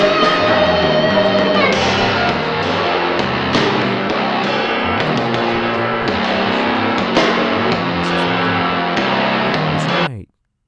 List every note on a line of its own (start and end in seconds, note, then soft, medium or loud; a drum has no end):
0.00 0.19 G1 loud
0.00 0.19 G2 loud
0.00 1.68 D#5 loud
0.19 0.48 F1 loud
0.19 0.47 F2 loud
0.19 snare medium
0.48 0.65 C2 loud
0.48 0.64 C3 loud
0.48 high tom medium
0.65 0.82 F1 loud
0.65 0.81 F2 loud
0.65 high tom medium
0.82 1.09 D#1 medium
0.82 1.09 D#2 loud
0.82 mid tom medium
1.10 1.69 G1 medium
1.10 1.72 G2 loud
1.10 mid tom medium
1.39 floor tom loud
1.55 floor tom medium
1.72 2.25 C1 medium
1.72 2.28 C2 loud
1.72 kick loud
1.72 crash loud
1.72 crash medium
2.29 2.61 D#1 loud
2.29 2.63 D#2 loud
2.29 kick loud
2.62 3.16 F1 loud
2.62 3.18 F2 loud
2.62 crash medium
3.19 3.78 C1 loud
3.19 3.80 C2 loud
3.19 kick loud
3.53 snare loud
3.53 crash medium
3.81 4.08 G1 loud
3.81 4.08 G2 loud
3.81 kick loud
4.09 4.42 C1 loud
4.09 4.43 C2 loud
4.09 kick loud
4.44 4.97 C1 medium
4.44 4.89 C2 medium
4.44 crash medium
5.00 5.17 D#1 medium
5.00 5.16 D#2 loud
5.00 kick loud
5.17 6.04 A#1 loud
5.17 6.07 A#2 loud
5.17 kick loud
5.34 kick loud
5.34 crash medium
6.08 6.95 C1 loud
6.08 6.98 C2 loud
6.08 kick loud
6.24 crash medium
6.98 7.69 F#1 loud
6.98 7.71 F#2 loud
6.98 kick loud
7.15 snare loud
7.15 crash medium
7.71 8.94 F1 loud
7.71 8.96 F2 loud
7.71 kick loud
8.06 crash medium
8.96 9.50 C1 loud
8.96 9.52 C2 loud
8.96 kick loud
8.96 crash medium
9.54 9.86 D#1 loud
9.54 9.88 D#2 loud
9.54 kick loud
9.88 10.08 F1 loud
9.88 10.08 F2 loud
9.88 crash medium